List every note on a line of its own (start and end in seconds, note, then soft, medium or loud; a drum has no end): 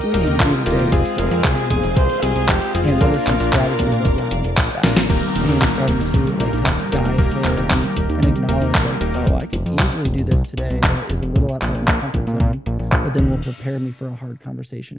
0.00 0.11 A#3 medium
0.00 0.11 D#4 medium
0.00 0.11 G4 medium
0.00 0.11 A#4 medium
0.00 0.88 A#4 medium
0.00 0.88 D#5 medium
0.00 0.88 G5 medium
0.00 0.88 D#6 loud
0.00 closed hi-hat soft
0.14 0.26 D#1 medium
0.14 0.63 A#3 medium
0.14 0.63 D#4 medium
0.14 0.63 G4 medium
0.14 0.63 A#4 medium
0.14 closed hi-hat medium
0.27 0.39 D#2 medium
0.27 closed hi-hat soft
0.40 0.52 A#1 loud
0.40 0.64 F4 medium
0.40 kick loud
0.40 clap loud
0.40 closed hi-hat medium
0.53 closed hi-hat soft
0.66 0.78 D#1 medium
0.66 0.89 A#3 medium
0.66 0.89 D#4 medium
0.66 1.20 F4 loud
0.66 0.89 G4 medium
0.66 0.89 A#4 medium
0.66 closed hi-hat medium
0.79 0.91 D#1 medium
0.79 closed hi-hat soft
0.92 1.04 F1 loud
0.92 1.28 G#3 medium
0.92 1.28 C4 medium
0.92 1.28 F4 medium
0.92 1.28 G#4 loud
0.92 2.99 G#4 medium
0.92 2.99 C5 medium
0.92 2.99 F5 medium
0.92 2.99 C6 medium
0.92 kick loud
0.92 closed hi-hat medium
1.05 closed hi-hat soft
1.18 1.30 F1 loud
1.18 1.46 A#4 loud
1.18 closed hi-hat loud
1.31 1.43 F2 medium
1.31 2.20 G#3 medium
1.31 2.20 C4 medium
1.31 2.20 F4 medium
1.31 2.20 G#4 medium
1.31 closed hi-hat soft
1.44 1.56 C2 loud
1.44 1.70 G#4 loud
1.44 kick loud
1.44 clap loud
1.44 closed hi-hat medium
1.57 closed hi-hat soft
1.70 1.82 F1 medium
1.70 1.98 G#4 loud
1.70 kick medium
1.70 closed hi-hat loud
1.83 1.95 F1 medium
1.83 closed hi-hat soft
1.96 2.08 C2 loud
1.96 2.24 C5 loud
1.96 kick loud
1.96 closed hi-hat medium
2.10 closed hi-hat soft
2.22 2.34 C2 medium
2.22 2.72 G#3 medium
2.22 2.72 C4 medium
2.22 2.72 F4 medium
2.22 2.50 G#4 loud
2.22 2.72 G#4 medium
2.22 closed hi-hat medium
2.36 2.47 C2 medium
2.36 closed hi-hat soft
2.48 2.60 F1 loud
2.48 2.76 G4 loud
2.48 kick loud
2.48 clap loud
2.48 closed hi-hat medium
2.62 closed hi-hat soft
2.74 2.86 F1 medium
2.74 2.98 G#3 medium
2.74 2.98 C4 medium
2.74 4.57 F4 loud
2.74 2.98 F4 medium
2.74 2.98 G#4 medium
2.74 closed hi-hat medium
2.88 2.99 F1 medium
2.88 closed hi-hat soft
3.01 3.12 A#1 loud
3.01 3.37 A#3 medium
3.01 3.37 D4 medium
3.01 3.37 F4 medium
3.01 5.07 A#4 medium
3.01 3.37 A#4 loud
3.01 5.08 D5 medium
3.01 5.08 F5 medium
3.01 5.07 D6 medium
3.01 kick loud
3.01 closed hi-hat medium
3.14 closed hi-hat soft
3.27 3.39 A#1 loud
3.27 clap medium
3.27 closed hi-hat loud
3.40 3.52 A#1 medium
3.40 4.29 A#3 medium
3.40 4.29 D4 medium
3.40 4.29 F4 medium
3.40 4.29 A#4 medium
3.40 closed hi-hat soft
3.53 3.65 A#1 loud
3.53 kick loud
3.53 clap loud
3.53 closed hi-hat medium
3.66 closed hi-hat soft
3.79 3.91 A#1 medium
3.79 kick medium
3.79 closed hi-hat loud
3.92 4.04 A#2 medium
3.92 closed hi-hat soft
4.05 4.17 F1 loud
4.05 kick loud
4.05 closed hi-hat medium
4.18 closed hi-hat soft
4.31 4.43 F1 medium
4.31 closed hi-hat loud
4.44 4.56 F1 medium
4.44 closed hi-hat soft
4.57 4.69 A#1 loud
4.57 kick loud
4.57 clap loud
4.57 closed hi-hat medium
4.70 closed hi-hat soft
4.83 4.95 A#1 medium
4.83 4.99 A#3 medium
4.83 4.99 D4 medium
4.83 4.99 F4 medium
4.83 4.99 A#4 loud
4.83 snare medium
4.83 closed hi-hat medium
4.97 5.08 A#1 medium
4.97 snare loud
4.97 closed hi-hat soft
5.10 5.21 D#1 loud
5.10 5.15 D#3 medium
5.10 5.46 A#3 medium
5.10 5.46 D#4 medium
5.10 5.46 G4 medium
5.10 5.46 A#4 medium
5.10 kick loud
5.10 closed hi-hat medium
5.10 downlifter medium
5.23 5.32 G3 medium
5.23 closed hi-hat soft
5.36 5.47 D#1 medium
5.36 5.41 A#3 loud
5.36 closed hi-hat medium
5.49 5.60 D#2 medium
5.49 6.37 A#3 medium
5.49 6.37 D#4 medium
5.49 5.61 D#4 medium
5.49 6.37 G4 medium
5.49 6.37 A#4 medium
5.49 closed hi-hat soft
5.62 5.73 A#1 loud
5.62 5.71 D#3 medium
5.62 kick loud
5.62 clap loud
5.62 closed hi-hat medium
5.75 5.84 G3 medium
5.75 closed hi-hat soft
5.88 5.99 D#1 medium
5.88 5.97 A#3 medium
5.88 kick medium
5.88 closed hi-hat loud
6.01 6.13 D#1 medium
6.01 6.07 D#4 medium
6.01 closed hi-hat soft
6.14 6.26 A#1 loud
6.14 6.20 D#3 medium
6.14 kick loud
6.14 closed hi-hat medium
6.27 6.36 G3 medium
6.27 closed hi-hat soft
6.40 6.52 A#1 medium
6.40 6.89 A#3 medium
6.40 6.46 A#3 loud
6.40 6.89 D#4 medium
6.40 6.89 G4 medium
6.40 6.89 A#4 medium
6.40 closed hi-hat medium
6.53 6.65 A#1 medium
6.53 6.66 D#4 medium
6.53 closed hi-hat soft
6.66 6.78 D#1 loud
6.66 6.76 D#3 medium
6.66 kick loud
6.66 clap loud
6.66 closed hi-hat medium
6.79 6.89 G3 medium
6.79 closed hi-hat soft
6.92 7.04 D#1 medium
6.92 7.02 A#3 medium
6.92 7.15 A#3 medium
6.92 7.15 D#4 medium
6.92 7.15 G4 medium
6.92 7.15 A#4 medium
6.92 closed hi-hat medium
7.05 7.17 D#1 medium
7.05 7.11 D#4 medium
7.05 closed hi-hat soft
7.18 7.30 D#1 loud
7.18 7.24 D#3 medium
7.18 7.54 A#3 medium
7.18 7.54 D#4 medium
7.18 7.54 G4 medium
7.18 7.54 A#4 medium
7.18 kick loud
7.18 closed hi-hat medium
7.31 7.41 G3 medium
7.31 closed hi-hat soft
7.44 7.56 D#1 medium
7.44 7.50 A#3 loud
7.44 clap medium
7.44 closed hi-hat medium
7.57 7.69 D#1 medium
7.57 8.46 A#3 medium
7.57 8.46 D#4 medium
7.57 7.70 D#4 medium
7.57 8.46 G4 medium
7.57 8.46 A#4 medium
7.57 closed hi-hat soft
7.70 7.82 D#1 loud
7.70 7.80 D#3 medium
7.70 kick loud
7.70 clap loud
7.70 closed hi-hat medium
7.83 7.93 G3 medium
7.83 closed hi-hat soft
7.97 8.08 D#1 medium
7.97 8.06 A#3 medium
7.97 kick medium
7.97 closed hi-hat medium
8.09 8.21 D#2 medium
8.09 8.15 D#4 medium
8.09 closed hi-hat soft
8.23 8.34 D#2 loud
8.23 8.28 D#3 medium
8.23 kick loud
8.23 closed hi-hat medium
8.36 8.45 G3 medium
8.36 closed hi-hat soft
8.49 8.60 D#1 medium
8.49 8.98 A#3 medium
8.49 8.54 A#3 loud
8.49 8.98 D#4 medium
8.49 8.98 G4 medium
8.49 8.98 A#4 medium
8.49 closed hi-hat medium
8.62 8.73 D#2 medium
8.62 8.74 D#4 medium
8.62 closed hi-hat soft
8.75 8.86 A#1 loud
8.75 8.84 D#3 medium
8.75 kick loud
8.75 clap loud
8.75 closed hi-hat medium
8.88 8.97 G3 medium
8.88 closed hi-hat soft
9.01 9.12 D#1 medium
9.01 9.24 A#3 medium
9.01 9.10 A#3 medium
9.01 9.24 D#4 medium
9.01 9.24 G4 medium
9.01 9.24 A#4 medium
9.01 closed hi-hat medium
9.14 9.25 D#1 medium
9.14 9.20 D#4 medium
9.14 closed hi-hat soft
9.27 9.39 F1 loud
9.27 kick loud
9.27 closed hi-hat medium
9.40 closed hi-hat soft
9.53 9.64 F1 medium
9.53 closed hi-hat medium
9.66 9.78 F2 medium
9.66 closed hi-hat soft
9.79 9.91 C2 loud
9.79 kick loud
9.79 clap loud
9.79 closed hi-hat medium
9.92 closed hi-hat soft
10.05 10.17 F1 medium
10.05 kick medium
10.05 closed hi-hat medium
10.18 10.30 F1 medium
10.18 closed hi-hat soft
10.31 10.43 C2 loud
10.31 kick loud
10.31 closed hi-hat medium
10.44 closed hi-hat soft
10.57 10.69 C2 medium
10.57 closed hi-hat medium
10.70 10.82 C2 medium
10.70 closed hi-hat soft
10.83 10.95 F1 loud
10.83 kick loud
10.83 clap loud
10.83 closed hi-hat medium
10.97 closed hi-hat soft
11.10 11.21 F1 medium
11.10 closed hi-hat medium
11.23 11.34 F1 medium
11.23 closed hi-hat soft
11.36 11.47 A#1 loud
11.36 kick loud
11.36 closed hi-hat medium
11.49 closed hi-hat soft
11.62 11.73 A#1 loud
11.62 clap medium
11.62 closed hi-hat medium
11.75 11.86 A#1 medium
11.75 closed hi-hat soft
11.88 11.99 A#1 loud
11.88 kick loud
11.88 clap loud
11.88 closed hi-hat medium
12.01 closed hi-hat soft
12.14 12.26 A#1 medium
12.14 kick medium
12.14 closed hi-hat medium
12.27 12.39 A#2 medium
12.27 closed hi-hat soft
12.40 12.52 A#2 loud
12.40 kick loud
12.40 closed hi-hat medium
12.53 closed hi-hat soft
12.66 12.78 A#1 medium
12.66 closed hi-hat medium
12.79 12.91 A#1 medium
12.79 closed hi-hat soft
12.92 13.04 A#1 loud
12.92 kick loud
12.92 clap loud
12.92 closed hi-hat medium
13.05 closed hi-hat soft
13.18 13.43 D#1 medium
13.18 kick loud
13.18 crash medium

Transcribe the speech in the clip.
do we need to do today to start preparing you for that, and what are some strategies around that? and starting to like help guide her and and acknowledge like oh i could easily do this today that is a little outside my comfort zone but then will prepare me for a hard conversation